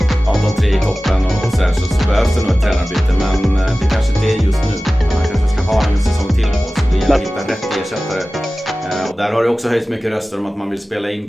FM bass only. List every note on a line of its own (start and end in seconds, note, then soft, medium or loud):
0.00 0.07 C#2 medium
0.34 0.51 G#2 medium
0.58 0.67 D#2 loud
0.82 0.90 G#2 medium
1.06 1.14 D#1 medium
1.29 1.38 G#2 medium
1.43 1.50 A#2 loud
1.53 1.62 G#1 loud
1.77 1.86 F2 medium
1.91 1.97 G#1 medium
2.25 2.41 D#2 medium
2.48 2.57 F#2 loud
2.72 2.81 C#2 loud
3.10 3.16 G#1 loud
3.20 3.36 G#1 loud
3.44 3.52 C#2 loud
3.68 3.76 A#2 loud
3.81 3.88 C#2 medium
4.15 4.31 G#2 medium
4.39 4.48 D#2 loud
4.63 4.71 G#2 loud
5.00 5.07 D#2 loud
5.10 5.27 D#2 loud
5.34 5.43 G#1 loud
5.58 5.67 F2 loud
5.72 5.78 G#1 medium
6.06 6.22 D#2 medium
6.29 6.38 F#2 loud
6.53 6.62 C#2 loud
6.91 6.97 G#1 loud
7.01 7.17 G#1 loud